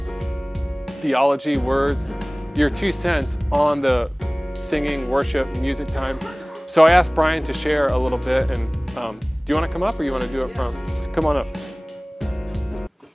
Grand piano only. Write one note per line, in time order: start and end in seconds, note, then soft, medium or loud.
0.05 1.27 F#3 medium
0.05 1.28 C#4 medium
0.05 1.28 F4 medium
0.05 1.29 G#4 medium
0.05 1.29 A#4 loud
1.54 2.02 G#2 loud
1.54 2.02 D#3 medium
1.54 2.02 F#3 medium
1.54 2.03 C4 medium
1.54 2.03 F4 medium
1.54 2.03 A#4 loud
2.07 2.68 G#2 medium
2.07 2.68 D#3 medium
2.07 2.68 F#3 medium
2.07 2.69 C4 medium
2.07 2.69 F4 medium
2.07 2.69 A#4 loud
2.70 3.78 G#2 medium
2.70 3.79 D#3 medium
2.70 3.79 F#3 medium
2.70 3.79 C4 medium
2.70 3.79 F4 medium
2.70 3.80 A#4 loud
4.19 4.68 F#3 medium
4.19 4.69 C#4 medium
4.19 4.69 F4 medium
4.19 4.69 G#4 medium
4.19 4.70 A#4 loud
4.73 5.34 F#3 medium
4.73 5.34 C#4 medium
4.73 5.35 F4 medium
4.73 5.35 G#4 medium
4.73 5.35 C#5 loud
5.39 6.61 F#3 medium
5.39 6.61 C#4 medium
5.39 6.62 F4 medium
5.39 6.62 G#4 medium
5.39 6.62 A#4 loud
6.86 7.35 B2 loud
6.86 7.35 B3 medium
6.86 7.35 C#4 medium
6.86 7.36 D#4 medium
6.86 7.36 A#4 loud
7.40 8.01 D#3 medium
7.40 8.01 B3 medium
7.40 8.02 C#4 medium
7.40 8.02 D#4 loud
7.40 8.03 A#4 loud
8.05 9.12 B2 medium
8.05 9.13 B3 medium
8.05 9.13 C#4 medium
8.05 9.13 D#4 medium
8.05 9.14 A#4 loud
9.54 10.02 F#3 medium
9.54 10.02 C#4 medium
9.54 10.03 F4 medium
9.54 10.03 G#4 medium
9.54 10.03 A#4 medium
10.05 10.67 F#3 loud
10.05 10.67 C#4 medium
10.05 10.68 F4 medium
10.05 10.68 G#4 medium
10.05 10.68 C#5 loud
10.72 11.94 F#3 medium
10.72 11.95 C#4 medium
10.72 11.95 F4 medium
10.72 11.95 G#4 medium
10.72 11.96 A#4 loud
12.21 12.69 G#3 loud
12.21 12.69 D#4 medium
12.21 12.69 F4 medium
12.21 12.70 F#4 medium
12.21 12.70 A#4 medium
12.21 12.70 C5 loud
12.71 12.87 G#3 medium
12.71 12.87 D#4 medium
12.71 12.87 F4 medium
12.71 12.87 F#4 medium
12.71 12.87 A#4 medium
12.71 12.87 C5 medium